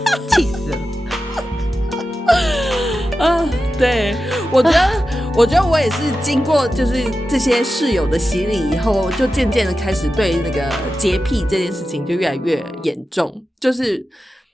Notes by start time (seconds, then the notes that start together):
Already playing: D3 B3 C#4 A4 C#5 B5
0.31 G1 G3 A#3 F4 G4 F5 G5 A5, kick, closed hi-hat, crash
0.54 closed hi-hat
0.72 A4, closed hi-hat
0.93 closed hi-hat
1.12 A#4, clap, closed hi-hat
1.34 closed hi-hat
1.52 G1, kick
1.73 kick, closed hi-hat
1.91 G3 A#3 F4 A#4, closed hi-hat
2.13 closed hi-hat
2.32 G1, kick, closed hi-hat
2.43 closed hi-hat
2.54 closed hi-hat
2.63 closed hi-hat
2.72 clap, closed hi-hat
2.93 G1, kick, cross-stick, closed hi-hat
3.12 D5, closed hi-hat
3.25 closed hi-hat
3.38 closed hi-hat
3.51 B1 C#3 B3 C#4 A4 B4 C#5 C#6, kick, closed hi-hat
3.57 D3
3.74 closed hi-hat
3.92 closed hi-hat
4.13 F#2, closed hi-hat
4.32 clap, closed hi-hat
4.54 B4, closed hi-hat
4.72 B1 F#5, kick
4.93 kick, closed hi-hat
5.11 D3 B3 C#4 B4 G#5, closed hi-hat
5.34 A5, closed hi-hat
5.52 F#2 G#5, kick, closed hi-hat
5.63 closed hi-hat
5.74 F#5, closed hi-hat
5.83 closed hi-hat
5.92 A4 E5 F#5, clap, closed hi-hat
6.13 D5, cross-stick, closed hi-hat
6.32 G#4 E5, closed hi-hat
6.45 closed hi-hat
6.54 F#4 D5
6.59 closed hi-hat
6.71 G1 G3 A#3 F4 G4 G5, kick, closed hi-hat
6.94 closed hi-hat
7.06 A#4
7.12 A4, closed hi-hat
7.33 closed hi-hat
7.52 A#4, clap, closed hi-hat
7.74 closed hi-hat
7.92 G1, kick
8.13 G1, kick, closed hi-hat
8.31 G3 A#3 F4 C5 D5, closed hi-hat
8.54 closed hi-hat
8.72 G1 E5, kick, closed hi-hat
8.83 closed hi-hat
8.94 closed hi-hat
9.03 closed hi-hat
9.12 clap, closed hi-hat
9.33 D2, kick, cross-stick, closed hi-hat
9.52 D5, closed hi-hat
9.65 closed hi-hat
9.79 closed hi-hat
9.91 B1 D3 B3 C#4 A4 C#5 D5 B5 C#6, kick, closed hi-hat
10.14 E5, closed hi-hat
10.25 D5
10.32 C#5, closed hi-hat
10.44 D5
10.53 C#5, closed hi-hat
10.72 clap, closed hi-hat
10.94 closed hi-hat
11.12 B1 B4, kick
11.33 B1, kick, closed hi-hat
11.51 F3 D4 E4 G#4 E5 F5 D6